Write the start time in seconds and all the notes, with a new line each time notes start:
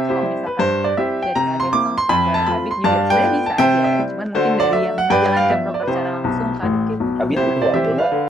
Already playing: C3 G4 C5 E5
0.09 E4 G4 C5
0.23 G3 C4 E4
0.46 B4
0.59 G2 C5
0.84 D5
0.97 G3 C4 E4 G4 C5 E5
1.23 G5
1.35 C3 A#5
1.60 C6
1.72 A#3 C4 E4 D6
1.98 C6
2.09 F2 B5
2.34 A5
2.46 A3 C4 F4 B5
2.71 C6
2.84 G2 D5 F5 A5
3.10 B4 D5 G5
3.22 A3 B3 F4
3.46 A5
3.58 C3 C5 E5 G5
3.84 E5
3.99 G3 C4 E4
4.35 D3 F#4 A4 C5
4.60 D5
4.73 F#3 A3 D4 E5
4.98 F#5
5.10 G2 B4 D5 G5
5.36 F5
5.50 F3 B3 D4 E5
5.74 D5
5.83 B4
5.87 C3 E4 G4 C5
6.24 B1 B2
6.63 A1 A2
7.00 B1 B2
7.36 C3 E4 G4 C5
7.62 D5
7.74 E3 G3 C4 G4 C5 E5
7.98 B4 D5 F5
8.12 D3